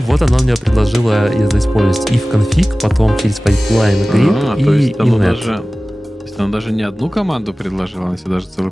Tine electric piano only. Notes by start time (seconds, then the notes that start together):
0.67 C#4 F4 G#4 C5
1.12 C#4 F4 G#4 C5
1.51 C#4 F4 G#4 C5
1.79 C#4 F4 G#4 C5
3.08 C#4 F4 G#4 C5
3.47 D#4 G4 G#4 C5